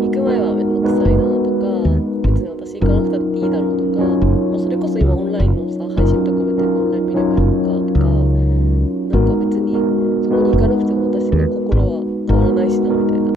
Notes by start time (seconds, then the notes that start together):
Already playing: G#3 B3 D#4 F#4 A#4
0.26 G#3 B3 D#4 F#4 A#4
0.83 G#3 B3 D#4 F#4 B4
1.05 F#1
1.85 D#2
2.24 G#1
2.81 F#1 F#3 C#4 D#4 F4 A#4
3.41 F#3 C#4 D#4 F4 A#4
3.98 F#3 C#4 D#4 F4 C#5
4.21 F#1
5.00 C#2
5.40 F#1
5.97 F#1 F#3 C#4 D#4 F4 A#4
6.57 F#3 C#4 D#4 F4 A#4
7.14 F#3 C#4 D#4 F4 C#5
7.37 F#1
7.95 C#2
9.13 G#1 G#3 B3 D#4 F#4 A#4
9.73 G#3 B3 D#4 F#4 A#4
10.30 G#3 B3 D#4 F#4 B4
10.53 F#1
11.32 D#2
11.72 G#1
12.28 G#1 G#3 B3 D#4 F#4 A#4
12.89 G#3 B3 D#4 F#4 A#4